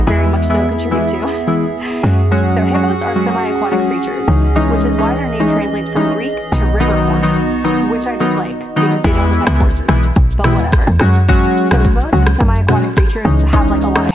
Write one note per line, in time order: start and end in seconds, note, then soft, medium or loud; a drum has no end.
0.07 1.99 E2 medium
0.07 0.46 E3 medium
0.07 0.46 G#3 medium
0.07 0.46 B3 medium
0.07 2.01 B3 medium
0.07 2.01 E4 medium
0.07 0.46 E4 loud
0.07 6.48 G#4 medium
0.07 2.01 E5 medium
0.49 0.66 E3 medium
0.49 0.66 G#3 medium
0.49 0.66 B3 medium
0.49 0.66 E4 medium
0.91 1.08 E3 medium
0.91 1.08 G#3 medium
0.91 1.08 B3 medium
0.91 1.09 E4 medium
1.47 1.64 E3 medium
1.47 1.64 G#3 medium
1.47 1.64 B3 medium
1.47 1.65 E4 medium
2.03 4.24 F#2 medium
2.03 2.20 F#3 medium
2.03 2.20 G#3 medium
2.03 6.48 C#4 medium
2.03 2.21 C#4 medium
2.03 4.25 F#4 medium
2.03 2.21 F#4 medium
2.03 4.25 F#5 medium
2.31 2.70 F#3 medium
2.31 2.70 G#3 medium
2.31 2.71 C#4 medium
2.31 2.71 F#4 loud
2.74 2.90 F#3 medium
2.74 2.90 G#3 medium
2.74 2.90 C#4 medium
2.74 2.91 F#4 medium
3.15 3.33 F#3 medium
3.15 3.33 G#3 medium
3.15 3.33 C#4 medium
3.15 3.33 F#4 medium
3.71 3.89 F#3 medium
3.71 3.89 G#3 medium
3.71 3.89 C#4 medium
3.71 3.89 F#4 medium
4.27 6.48 C#2 medium
4.27 4.45 E3 medium
4.27 6.50 E3 medium
4.27 4.45 G#3 medium
4.27 4.45 C#4 medium
4.27 4.45 D#4 medium
4.27 9.00 D#5 medium
4.55 4.95 E3 medium
4.55 4.95 G#3 medium
4.55 4.95 C#4 medium
4.55 4.95 D#4 loud
4.98 5.14 E3 medium
4.98 5.14 G#3 medium
4.98 5.15 C#4 medium
4.98 5.15 D#4 medium
5.39 5.57 E3 medium
5.39 5.57 G#3 medium
5.39 5.57 C#4 medium
5.39 5.57 D#4 medium
5.96 6.13 E3 medium
5.96 6.13 G#3 medium
5.96 6.13 C#4 medium
5.96 6.13 D#4 medium
6.52 8.72 B1 medium
6.52 6.69 D#3 medium
6.52 6.69 F#3 medium
6.52 9.02 B3 medium
6.52 6.69 B3 medium
6.52 9.02 D#4 medium
6.52 6.69 D#4 medium
6.52 9.02 F#4 medium
6.80 7.19 D#3 medium
6.80 7.19 F#3 medium
6.80 7.19 B3 medium
6.80 7.19 D#4 loud
7.22 7.39 D#3 medium
7.22 7.39 F#3 medium
7.22 7.39 B3 medium
7.22 7.39 D#4 medium
7.64 7.81 D#3 medium
7.64 7.81 F#3 medium
7.64 7.81 B3 medium
7.64 7.81 D#4 medium
8.20 8.37 D#3 medium
8.20 8.37 F#3 medium
8.20 8.38 B3 medium
8.20 8.38 D#4 medium
8.76 8.93 D#3 medium
8.76 8.93 F#3 medium
8.76 8.94 B3 medium
8.76 8.94 D#4 medium
9.04 9.39 E2 loud
9.04 9.43 E3 loud
9.04 9.43 G#3 medium
9.04 9.44 B3 medium
9.04 9.44 E4 loud
9.04 kick loud
9.04 shaker medium
9.19 shaker medium
9.33 shaker medium
9.47 9.81 C#2 loud
9.47 9.63 E3 medium
9.47 9.63 G#3 medium
9.47 9.63 B3 medium
9.47 9.63 E4 medium
9.47 cross-stick loud
9.47 shaker medium
9.60 kick medium
9.60 shaker medium
9.76 shaker soft
9.88 10.11 B1 medium
9.88 10.05 E3 medium
9.88 10.06 G#3 medium
9.88 10.06 B3 medium
9.88 10.06 E4 medium
9.88 cross-stick medium
10.03 shaker medium
10.16 10.60 B1 loud
10.16 kick loud
10.16 shaker medium
10.31 shaker medium
10.44 10.62 E3 medium
10.44 10.62 G#3 medium
10.44 10.62 B3 medium
10.44 10.62 E4 medium
10.44 cross-stick loud
10.44 mid tom loud
10.44 shaker medium
10.59 10.82 E2 loud
10.59 shaker medium
10.72 kick loud
10.72 cross-stick loud
10.72 shaker medium
10.87 10.98 E2 medium
10.87 shaker medium
10.99 11.46 F#2 loud
10.99 11.18 F#3 medium
10.99 11.18 G#3 medium
10.99 11.18 C#4 medium
10.99 11.18 F#4 medium
10.99 cross-stick medium
11.15 shaker medium
11.28 11.68 F#3 loud
11.28 11.68 G#3 medium
11.28 11.68 C#4 medium
11.28 11.68 F#4 loud
11.28 kick loud
11.28 shaker medium
11.43 shaker medium
11.57 shaker medium
11.71 12.05 B1 medium
11.71 11.87 F#3 medium
11.71 11.87 G#3 medium
11.71 11.87 C#4 medium
11.71 11.88 F#4 medium
11.71 cross-stick loud
11.71 shaker medium
11.85 kick loud
11.85 shaker medium
12.00 shaker medium
12.12 12.35 C#2 loud
12.12 12.30 F#3 medium
12.12 12.30 G#3 medium
12.12 12.30 C#4 medium
12.12 12.30 F#4 medium
12.27 cross-stick loud
12.27 shaker medium
12.40 12.75 F#2 loud
12.40 kick loud
12.40 shaker medium
12.55 shaker medium
12.68 12.86 F#3 medium
12.68 12.86 G#3 medium
12.68 12.86 C#4 medium
12.68 12.86 F#4 medium
12.68 cross-stick loud
12.68 mid tom medium
12.68 shaker medium
12.83 shaker soft
12.97 kick loud
12.97 cross-stick loud
12.97 shaker medium
13.11 shaker medium
13.24 13.97 C#2 loud
13.24 13.42 E3 medium
13.24 13.42 G#3 medium
13.24 13.42 C#4 medium
13.24 13.42 D#4 medium
13.39 shaker medium
13.53 13.92 E3 loud
13.53 13.92 G#3 loud
13.53 13.92 C#4 medium
13.53 13.92 D#4 loud
13.53 kick loud
13.53 shaker medium
13.68 shaker medium
13.81 shaker medium
13.95 14.11 E2 loud
13.95 14.11 E3 medium
13.95 14.11 G#3 medium
13.95 14.11 C#4 medium
13.95 14.11 D#4 medium
13.95 cross-stick loud
13.95 shaker medium